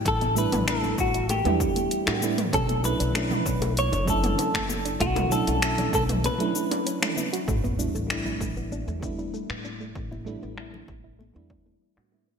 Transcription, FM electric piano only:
X:1
M:4/4
L:1/16
Q:1/4=97
K:Amix
V:1 name="FM electric piano"
[G,A,B,DE]2 [G,A,B,DE]2 [G,A,B,DE]4- [G,A,B,DE] [G,A,B,DE]4 [G,A,B,DF] [G,A,B,DE] z | z2 [F,A,CDE]2 [F,A,CDE]6 [F,A,CDE]6- | [F,A,CDE]2 [F,A,CDE]2 [F,A,CDE]4- [F,A,CDE] [F,A,CDE] [F,A,CDE]3 [F,A,CDE]3 | z2 [G,A,B,DE]2 [G,A,B,DE]6 [G,A,B,DE]6- |
[G,A,B,DE]2 [G,A,B,DE]2 [G,A,B,DE]4- [G,A,B,DE] [G,A,B,DE]4 [G,A,B,DF] [G,A,B,DE] z |]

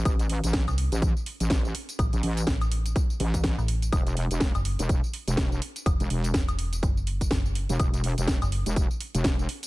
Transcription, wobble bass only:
X:1
M:4/4
L:1/16
Q:"Swing 16ths" 1/4=124
K:Em
V:1 name="Wobble bass" clef=bass
A,,,3 A,,,2 z2 A,,,2 z2 A,,,3 z2 | z A,,, A,,,2 z6 A,,,3 z3 | E,,,3 E,,,2 z2 E,,,2 z2 E,,,3 z2 | z E,,, E,,,2 z8 z3 E,,, |
E,,,3 E,,,2 z2 E,,,2 z2 E,,,3 z2 |]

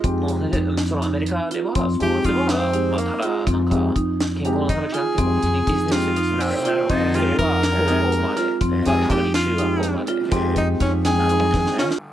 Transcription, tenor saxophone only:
X:1
M:7/8
L:1/8
Q:1/4=123
K:Fm
V:1 name="Tenor saxophone"
z6 z | z G F C2 B, A, | z4 z E A- | A3 F2 C2 |
E F B4- B | z A G F3 z | z E D A3 D |]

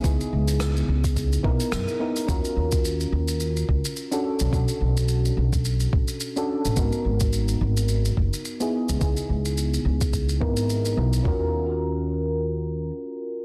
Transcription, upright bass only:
X:1
M:4/4
L:1/16
Q:"Swing 16ths" 1/4=107
K:Ebphr
V:1 name="Upright bass" clef=bass
D,, z D,,3 z D,,3 z C,, z G,, z3 | E,, z E,,3 z E,,3 z D,, z4 =B,,, | =B,,, z B,,,3 z B,,,3 z =A,,, z4 A,,, | A,,, z A,,,3 z A,,,3 z G,,, z4 D,, |
D,, z D,,3 z D,,4 A,,,3 z C,, z | z16 |]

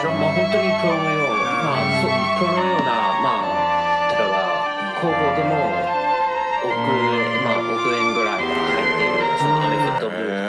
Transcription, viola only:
X:1
M:4/4
L:1/8
Q:1/4=72
K:Dm
V:1 name="Viola"
e2 d ^c e2 d c | d4 d c3 | B d F2 G A B c |]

